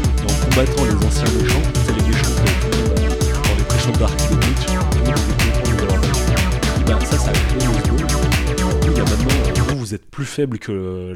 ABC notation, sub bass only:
X:1
M:4/4
L:1/16
Q:"Swing 16ths" 1/4=123
K:Bm
V:1 name="Sub bass" clef=bass
B,,,4- B,,, z B,,, z4 F,,,3 D,, z | B,,,4- B,,, z B,,, z4 F,,,3 D,, z | B,,,4- B,,, z B,,, z4 F,,,3 D,, z | B,,,4- B,,, z B,,, z4 F,,,3 F,,, z |
B,,,4- B,,, z B,,, z4 F,,,3 D,, z |]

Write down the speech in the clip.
et en combattant les anciens méchants, tu sais les méchants que tout le monde a dans les préchants d'arc de Bleach, tout le monde était content de les avoir battus. Il dit bah ça ça a créé le sbeul et du coup il y a maintenant euh, vous vous êtes plus faible que euh,